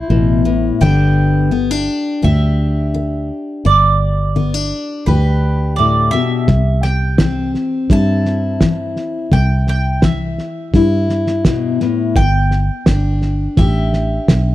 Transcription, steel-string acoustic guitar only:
Already playing: E4
0.10 B2
0.45 A2
0.81 G2 D3 B3 D4 G4
1.51 D3 B3
1.71 D4
2.22 G2 G4
2.94 D3
3.65 G2
4.36 D3 B3
4.54 D4
5.07 G2 G4
5.78 A2
6.13 B2
6.49 C3
7.20 E3 C4
7.91 G2 E4
8.62 E3
9.33 C3
10.04 E3
10.74 G2 E4
11.46 B2
11.81 A2
12.16 G2
12.88 D3 D4
13.58 G2 G4
14.29 D3

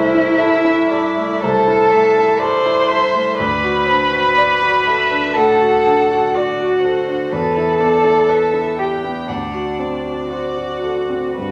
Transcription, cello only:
Already playing: E4
1.41 A4
2.39 C5
3.38 B4
5.35 A4
6.34 F#4
7.32 A4
8.79 G4
9.29 D4
10.31 F#4
11.36 F#4

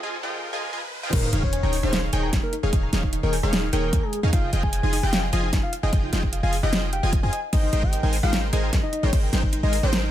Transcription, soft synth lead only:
1.13 A#4
1.43 C#5
1.83 C5
2.43 A#4
2.63 G#4
3.23 A#4
3.43 G#4
3.73 A#4
4.03 G#4
4.33 F5
4.63 G#5
5.03 G5
5.63 F5
5.83 D#5
6.43 F5
6.63 D#5
6.93 G5
7.23 G#5
7.53 D#5
7.83 G5
8.23 F5
8.83 D#5
9.03 C#5
9.63 D#5
9.83 C5

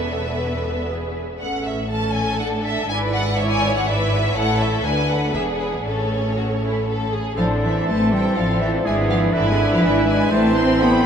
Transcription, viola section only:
Already playing: B3 A4
0.91 B3 G#4
1.42 C#4 A4
1.91 C#4 A4
2.40 D4
2.90 E4 D5
3.39 E4 D5
3.88 E4 D5
4.36 E4 C#5
4.85 D4 B4
5.09 A4
5.35 D4 G#4
5.86 C#4 A4
7.37 E4 C5
7.61 E4 C5
7.87 E4 C5
8.11 E4 C5
8.37 E4 C5
8.62 E4 C5
8.85 E4 D5
9.10 E4 D5
9.34 E4 D5
9.59 E4 D5
9.84 E4 D5
10.08 E4 D5
10.32 E4 C5

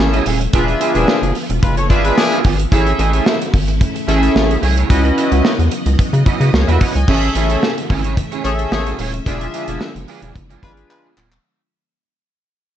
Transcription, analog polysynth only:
Already playing: C#4 E4 G#4 A4 E5
0.53 D4 F4 G#4 B4 E5
1.89 D4 F4 G#4 B4 E5
2.72 C#4 E4 G#4 A4 E5
4.08 C#4 E4 G#4 A4 E5
4.89 C#4 E4 F#4 B4 D#5
6.54 G#4 C#5
6.68 B4 E5
6.81 C#5 F#5
6.96 D#5 G#5
7.08 C#4 G#4 A4 E5
8.44 C#4 G#4 A4 E5
9.26 D4 F4 G#4 E5
10.62 D4 F4 G#4 B4

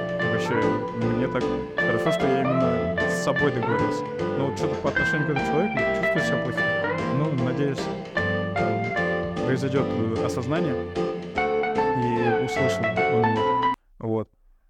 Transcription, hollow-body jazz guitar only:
Already playing: F3
0.20 F3
0.47 D3
1.78 F3
2.05 F3
2.19 G3
2.44 F3
2.99 F3
3.38 F3
3.63 D3
4.43 C3
4.96 E3
5.37 A#3
5.77 G3
6.03 G3
6.15 E3
6.55 E3
6.82 E3
8.15 F3
8.56 G3
8.96 F3
11.37 A3
11.65 A3
11.77 C4
12.17 A3
12.57 F#3
12.84 F#3
12.97 A3
13.23 B3
13.35 C4
13.63 C4

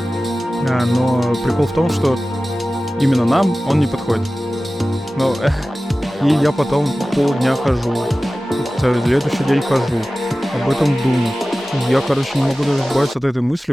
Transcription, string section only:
Already playing: G2 F3 A#3 A#4
5.47 G3 F4 A4 A#4

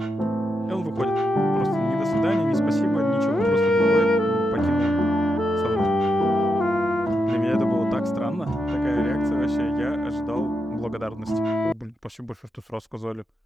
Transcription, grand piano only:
Already playing: A2
0.19 E3 A3 C4
0.97 A#2
1.35 D3 G3 D4
2.13 A2
2.53 E3 A3 C#4
3.39 G2
3.80 E3 A3 C#4
4.58 F2
4.98 F3 A3 D4
5.79 G2
6.20 E3 A#3 E4
7.06 A2
7.53 G3 A3 C#4
8.47 D2
8.97 F3 A3 D4
10.36 F3 A3 D4
11.27 A2
11.65 E3

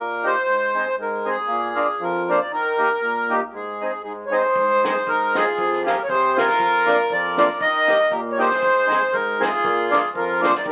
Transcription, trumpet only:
4.04 D#4
4.26 A#4
4.31 G#4
5.06 D#4
5.34 F4
5.83 G4
6.02 A#4
6.08 G#4
6.38 F4
7.11 A#4
7.60 A#4
8.11 G4
8.29 A#4
8.40 G#4
9.13 D#4
9.42 F4
10.16 F4
10.43 G#4
10.56 A#4
10.65 G4

